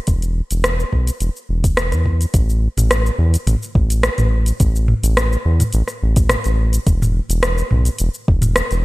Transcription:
0.07 0.42 E1 loud
0.07 kick loud
0.07 closed hi-hat medium
0.07 shaker medium
0.22 closed hi-hat soft
0.22 shaker soft
0.51 0.85 E1 medium
0.51 closed hi-hat soft
0.51 shaker medium
0.64 cross-stick loud
0.64 closed hi-hat medium
0.64 shaker soft
0.80 shaker soft
0.93 1.11 B1 medium
0.93 kick medium
1.07 closed hi-hat soft
1.07 shaker medium
1.20 1.30 E1 loud
1.20 closed hi-hat medium
1.20 shaker medium
1.36 shaker soft
1.49 1.94 E1 medium
1.64 kick medium
1.64 closed hi-hat soft
1.64 shaker medium
1.77 cross-stick loud
1.77 closed hi-hat medium
1.77 shaker medium
1.92 2.26 E2 medium
1.92 cross-stick soft
1.92 closed hi-hat soft
1.92 shaker soft
2.06 kick medium
2.21 closed hi-hat soft
2.21 shaker medium
2.34 2.68 A1 loud
2.34 kick loud
2.34 closed hi-hat medium
2.34 shaker medium
2.50 shaker soft
2.77 3.11 A1 medium
2.77 closed hi-hat soft
2.77 mid tom medium
2.77 shaker medium
2.91 cross-stick loud
2.91 closed hi-hat medium
2.91 shaker medium
3.06 shaker soft
3.19 3.37 E2 medium
3.34 closed hi-hat soft
3.34 shaker medium
3.47 3.56 A1 loud
3.47 closed hi-hat medium
3.47 mid tom medium
3.47 shaker medium
3.63 shaker soft
3.75 4.09 A1 medium
3.75 kick loud
3.90 closed hi-hat soft
3.90 shaker medium
4.03 cross-stick loud
4.03 closed hi-hat medium
4.03 shaker medium
4.18 4.52 A1 medium
4.18 closed hi-hat soft
4.18 mid tom medium
4.18 shaker soft
4.46 closed hi-hat soft
4.46 shaker medium
4.60 4.95 A1 loud
4.60 kick loud
4.60 closed hi-hat medium
4.60 shaker medium
4.76 shaker soft
4.88 mid tom medium
5.03 5.37 A1 medium
5.03 closed hi-hat soft
5.03 shaker medium
5.17 cross-stick loud
5.17 closed hi-hat medium
5.17 shaker medium
5.33 shaker soft
5.45 5.64 E2 medium
5.60 closed hi-hat soft
5.60 mid tom medium
5.60 shaker medium
5.73 5.83 A1 loud
5.73 closed hi-hat medium
5.73 shaker medium
5.88 cross-stick soft
5.88 shaker soft
6.03 6.37 A1 medium
6.16 kick loud
6.16 closed hi-hat soft
6.16 shaker medium
6.29 cross-stick loud
6.29 closed hi-hat medium
6.29 mid tom medium
6.29 shaker medium
6.44 6.79 A1 medium
6.44 closed hi-hat soft
6.44 shaker soft
6.73 closed hi-hat soft
6.73 shaker medium
6.87 7.21 E1 medium
6.87 kick loud
6.87 closed hi-hat medium
6.87 shaker medium
7.02 mid tom medium
7.02 shaker soft
7.29 7.63 E1 medium
7.29 closed hi-hat soft
7.29 shaker medium
7.43 cross-stick loud
7.43 closed hi-hat medium
7.43 shaker medium
7.58 shaker soft
7.71 7.90 B1 medium
7.71 mid tom medium
7.85 closed hi-hat soft
7.85 shaker medium
7.98 8.09 E1 loud
7.98 closed hi-hat medium
7.98 shaker medium
8.14 shaker soft
8.28 8.62 E1 medium
8.28 kick loud
8.42 closed hi-hat soft
8.42 mid tom medium
8.42 shaker medium
8.56 cross-stick loud
8.56 closed hi-hat medium
8.56 shaker medium
8.71 8.84 E1 medium
8.71 closed hi-hat soft
8.71 shaker soft

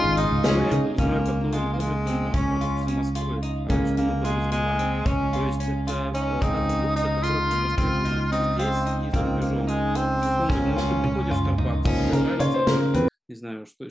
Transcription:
0.00 0.24 G#1 medium
0.00 0.34 C#3 medium
0.00 0.34 G#3 medium
0.00 0.34 D#4 medium
0.00 0.17 F4 loud
0.00 0.34 G#4 medium
0.00 0.17 F5 medium
0.17 0.47 D#4 medium
0.17 0.36 F4 medium
0.17 0.42 D#5 medium
0.17 closed hi-hat medium
0.31 0.62 C#2 medium
0.44 0.88 C#3 medium
0.44 0.88 G#3 medium
0.44 0.64 C#4 medium
0.44 0.85 C#4 medium
0.44 0.88 D#4 medium
0.44 0.88 G#4 medium
0.44 0.85 C#5 medium
0.44 snare loud
0.44 closed hi-hat medium
0.71 0.82 C#3 medium
0.71 0.91 D#4 medium
0.71 closed hi-hat medium
0.98 2.31 C#2 medium
0.98 3.66 C#3 soft
0.98 3.66 G#3 soft
0.98 3.66 A#3 soft
0.98 1.54 A#3 medium
0.98 1.38 C#4 medium
0.98 3.66 F4 medium
0.98 kick medium
0.98 closed hi-hat medium
1.25 closed hi-hat soft
1.52 1.73 G#3 medium
1.52 1.93 F4 medium
1.52 closed hi-hat soft
1.73 1.81 A#3 soft
1.80 2.35 G#3 medium
1.80 closed hi-hat medium
2.07 2.27 C4 medium
2.07 closed hi-hat medium
2.34 3.67 C#2 medium
2.34 2.88 C#4 medium
2.34 2.54 C#4 medium
2.34 kick medium
2.34 closed hi-hat medium
2.61 2.81 F4 medium
2.61 closed hi-hat soft
2.88 3.08 C#4 medium
2.88 closed hi-hat soft
3.15 3.35 F4 medium
3.15 closed hi-hat medium
3.43 3.63 D#4 medium
3.43 closed hi-hat soft
3.69 5.03 C#2 medium
3.69 6.37 C#3 soft
3.69 6.37 G#3 soft
3.69 6.37 A#3 soft
3.69 3.95 A#3 medium
3.69 4.10 C#4 medium
3.69 6.37 G#4 medium
3.69 kick medium
3.69 closed hi-hat medium
3.97 4.26 A#3 medium
3.97 closed hi-hat soft
4.24 4.51 G#3 medium
4.24 4.64 F4 medium
4.24 closed hi-hat soft
4.52 5.08 G#3 medium
4.52 closed hi-hat medium
4.79 4.99 C4 medium
4.79 closed hi-hat soft
5.06 6.39 C#2 medium
5.06 5.26 C#4 medium
5.06 5.60 C#4 medium
5.06 kick medium
5.06 closed hi-hat medium
5.33 5.53 F4 soft
5.33 closed hi-hat soft
5.60 5.80 C#4 medium
5.60 closed hi-hat soft
5.87 6.07 F4 medium
5.87 closed hi-hat medium
6.14 6.43 C#4 medium
6.14 6.34 D#4 medium
6.14 closed hi-hat soft
6.41 7.75 C#2 medium
6.41 9.09 C#3 medium
6.41 6.81 C4 medium
6.41 9.10 C4 soft
6.41 6.95 D#4 medium
6.41 9.09 D#4 soft
6.41 9.10 G#4 medium
6.41 kick medium
6.41 closed hi-hat medium
6.69 closed hi-hat soft
6.96 7.25 D#4 medium
6.96 7.36 D#4 medium
6.96 closed hi-hat medium
7.23 7.77 F4 medium
7.23 closed hi-hat medium
7.51 7.71 A#3 medium
7.51 closed hi-hat soft
7.78 9.11 C#2 medium
7.78 7.98 C4 medium
7.78 8.28 F4 medium
7.78 kick medium
7.78 closed hi-hat medium
8.05 8.25 D#4 medium
8.05 closed hi-hat soft
8.32 8.52 C4 medium
8.32 8.57 D#4 medium
8.32 closed hi-hat soft
8.59 8.97 C4 medium
8.59 8.79 F4 medium
8.59 closed hi-hat medium
8.86 9.06 D#4 medium
8.86 closed hi-hat soft
9.13 10.47 C#2 medium
9.13 10.46 C#3 medium
9.13 9.39 A#3 medium
9.13 10.47 C4 soft
9.13 9.53 C4 medium
9.13 10.47 D#4 soft
9.13 10.47 F4 medium
9.13 kick medium
9.13 closed hi-hat medium
9.41 9.70 A#3 medium
9.41 closed hi-hat soft
9.67 9.97 G#3 medium
9.67 10.08 D#4 medium
9.67 closed hi-hat soft
9.95 10.52 C4 medium
9.95 closed hi-hat medium
10.22 10.42 C4 medium
10.22 closed hi-hat soft
10.49 11.83 C#2 medium
10.49 11.82 C#3 medium
10.49 10.69 C#4 medium
10.49 11.82 C#4 soft
10.49 11.58 C#4 medium
10.49 11.83 F4 soft
10.49 11.83 A#4 medium
10.49 kick medium
10.49 snare soft
10.76 10.96 F4 medium
10.76 snare soft
10.91 high tom soft
11.03 11.24 C#4 medium
11.03 mid tom medium
11.31 11.51 F4 medium
11.31 mid tom medium
11.45 mid tom medium
11.58 11.78 D#4 medium
11.58 floor tom medium
11.85 12.06 C#2 medium
11.85 13.08 F3 medium
11.85 13.08 A#3 soft
11.85 12.25 C#4 loud
11.85 13.08 D#4 medium
11.85 kick loud
11.85 crash medium
12.13 12.23 C#3 medium
12.13 12.38 A#4 medium
12.13 closed hi-hat soft
12.39 12.50 C#3 medium
12.39 12.79 F4 medium
12.39 12.54 C#5 medium
12.39 closed hi-hat medium
12.54 12.68 C5 medium
12.67 12.96 C#3 medium
12.67 12.93 A#4 medium
12.67 snare medium
12.67 closed hi-hat medium
12.94 13.08 F2 medium
12.94 13.08 C4 medium
12.94 13.08 B4 medium
12.94 closed hi-hat medium

